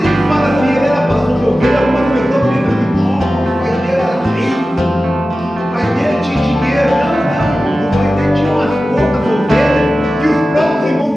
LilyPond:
<<
  \new Staff \with { instrumentName = "Grand piano" } { \time 3/4 \key f \lydian \tempo 4 = 114 r2. | r2. | r2. | r2. |
<a' d'' f''>8 r8 <a' d'' f''>8 r8 <a' d'' f''>8 r8 | <b' d'' g''>8 r8 <b' d'' g''>8 r8 <b' d'' g''>8 r8 | <a' d'' e''>8 r8 <a' d'' e''>8 r8 <a' d'' e''>8 r8 | }
  \new Staff \with { instrumentName = "Upright piano" } { \time 3/4 \key f \lydian \tuplet 3/2 { g''4 f''8 g''8 f''8 d''8 a'8 d''8 c''8 } | \tuplet 3/2 { a'8 g'8 a'8 gis'8 g'8 <fis' g'>8~ } <fis' g'>8 r8 | r2. | r2. |
\tuplet 3/2 { g''8 a''8 g''8 a''8 f''8 g''8 f''8 g''8 d''8 } | \tuplet 3/2 { f''8 d''8 f''8 a'8 d''8 a'8 } g'8 r8 | r8 <a' cis'' d''>8 <a' d''>8 <a' d''>8 <g' c''>8 <g' c''>8 | }
  \new Staff \with { instrumentName = "Steel-string acoustic guitar" } { \time 3/4 \key f \lydian <g, d g b d' g'>4 <g b d' g'>8 <g b d' g'>8 <g b d' g'>8 <g b d' g'>8 | <c e g c' d' g'>4 <g c' d' g'>8 <g c' d' g'>8 <g c' d' g'>8 <g c' d' g'>8 | <f a c' f' g'>4 <a c' f' g'>8 <c' f' g'>8 <a c' f' g'>8 <c' f' g'>8 | <f a c' f' g'>4 <a c' f' g'>8 <c' f' g'>8 <a c' f' g'>8 <c' f' g'>8 |
<d f d' f' a'>4 <f d' f' a'>4 <f d' f' a'>4 | <g, d g b d' b'>4 <g b d' b'>8 <g b d' b'>8 <g b d' b'>8 <g b d' b'>8 | <d a d' e' a'>4 <a d' e' a'>4 <a d' e' a'>8 <d' e' a'>8 | }
  \new Staff \with { instrumentName = "Clean electric guitar" } { \time 3/4 \key f \lydian <g, d g b d' g'>2. | <c g c' d' e'>2. | f8 a8 f8 a8 c'8 f8 | f8 a8 f8 a8 c'8 f8 |
d8 a8 d8 a8 d'8 d8 | g,8 b8 g8 b8 d'8 g8 | <d a d' e'>2. | }
  \new Staff \with { instrumentName = "Fingered electric bass" } { \clef bass \time 3/4 \key f \lydian g,,2 g,,4 | c,4. b,8 a,8 g,8 | f,2 a,8 r8 | f,2 a,8 r8 |
d,2 a,,8 r8 | g,,2 cis,8 r8 | d,2 r4 | }
>>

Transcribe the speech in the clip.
a gente fala assim, ele era pastor de ovelha, algumas pessoas pensam assim, nossa, o pai dele era rico, o pai dele tinha dinheiro. Não, não, irmão, o pai dele tinha umas poucas ovelhas, que os próprios irmãos